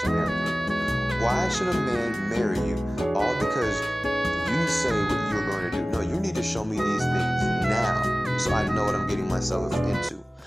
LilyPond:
<<
  \new Staff \with { instrumentName = "Oboe" } { \time 4/4 \key e \major \tempo 4 = 143 dis''8 cis''4 cis''4 b'4 gis'8~ | gis'8 fis'4 r2 b'8 | dis''8 cis''4 cis''4 b'4 gis'8~ | gis'8 fis'4 r2 r8 |
dis''8 fis''4. e''8 dis''4 b'8 | cis''8 dis''4 r2 b'8 | }
  \new Staff \with { instrumentName = "Grand piano" } { \time 4/4 \key e \major <dis' fis' gis' b'>1~ | <dis' fis' gis' b'>2 <dis' fis' gis' b'>4 <d' fis' gis' cis''>4 | <dis' gis' b' cis''>1~ | <dis' gis' b' cis''>1 |
<fis' gis' b' dis''>1~ | <fis' gis' b' dis''>2~ <fis' gis' b' dis''>8 <fis' gis' b' e''>8 <f' gis' b' d''>4 | }
  \new Staff \with { instrumentName = "Nylon-string guitar" } { \time 4/4 \key e \major << { <gis dis' fis'>4 r8 <gis dis' fis'>4. <gis dis' fis'>8 r8 | <gis dis' fis'>4 r8 <gis dis' fis'>4. <d' gis' cis''>8 r8 | <cis' dis' gis'>4 r8 <cis' dis' gis'>4. <cis' dis' gis'>8 r8 | <cis' dis' gis'>4 r8 <cis' dis' gis'>4. <cis' dis' gis'>8 r8 |
<gis dis' fis'>4 r8 <gis dis' fis'>4. <gis dis' fis'>4 | <gis dis' fis'>4. <gis dis' fis'>4. <gis d' f'>8 r8 | } \\ { e2 b,2 | e2 b,4 r4 | a2 e2 | a2 e2 |
e2 b,2 | e2 b,4 r4 | } >> }
  \new Staff \with { instrumentName = "Upright bass" } { \clef bass \time 4/4 \key e \major e,8 e,4. b,,4. e,8 | e,8 e,4. b,,4 e,8 e,8 | a,,8 a,,4. e,4. a,,8 | a,,8 a,,4. e,4. a,,8 |
e,,8 e,,4. b,,4. e,,8 | e,,8 e,,4. b,,4 e,,8 e,8 | }
  \new DrumStaff \with { instrumentName = "Drums" } \drummode { \time 4/4 <hh bd>8 hh8 <hh ss>8 <hh bd>8 <hh bd>8 <hh ss>8 hh8 hh8 | <hh bd ss>8 hh8 hh8 <hh bd ss>8 <hh bd>8 hh8 <hh ss>8 hh8 | <hh bd>8 hh8 <hh ss>8 <hh bd>8 <hh bd>8 <hh ss>8 hh8 hh8 | <hh bd ss>8 hh8 hh8 <hh bd ss>8 <hh bd>8 hh8 <hh ss>8 <hh bd>8 |
<hh bd>8 hh8 <hh ss>8 <hh bd>8 <hh bd>8 <hh ss>8 hh8 hh8 | <hh bd ss>8 hh8 hh8 <hh bd ss>8 <hh bd>8 hh8 <hh ss>8 hh8 | }
>>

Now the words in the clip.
to marry you. Why should a man marry you all because you say what you're going to do? No, you need to show me these things now so I know what I'm getting myself into.